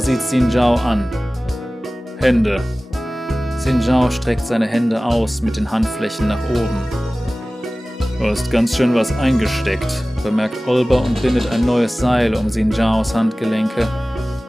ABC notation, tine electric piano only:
X:1
M:4/4
L:1/8
Q:"Swing 16ths" 1/4=83
K:C#dor
V:1 name="Tine electric piano"
[E,CGB]4 [F,B,DA]4 | [E,B,CG]4 [D,A,CEF]4 | [E,C=G^GB]4 [F,B,DB]4 | [E,B,CG]4 [D,A,CF]2 [D,G,CF]2 |
[E,CGB]4 [F,B,DA]4 |]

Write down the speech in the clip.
sieht Sinjao an. Hände. Sinjao streckt seine Hände aus mit den Handflächen nach oben. Du hast ganz schön was eingesteckt, bemerkt Olber und bindet ein neues Seil um Sinjaos Handgelenke.